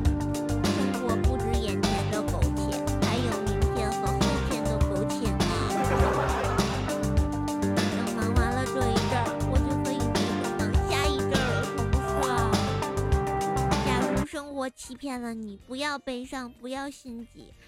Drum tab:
HH |xxxxxxxxxxxxxxxx|xxxxxxxxxxxxxxxx|xxxxxxxxxxxxxxxx|xxxxxxxxxxxxxxxx|
SD |----o-------o---|----o-------o---|----o-------o---|----o-------o---|
BD |o-------o-o-----|o-------o-------|o-------o-o-----|o-------o-------|

HH |xxxxxxxxxxxxxxxx|xxxxxxxxxxxxxxxx|
SD |----o-------o---|----o-------o---|
BD |o-------o-o-----|o-------o-------|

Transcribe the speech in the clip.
生活不止眼前的苟且，还有明天和后天的苟且呢。等忙完了这一阵儿，我就可以接着忙下一阵儿了，是不是？假如生活欺骗了你，不要悲伤，不要心急，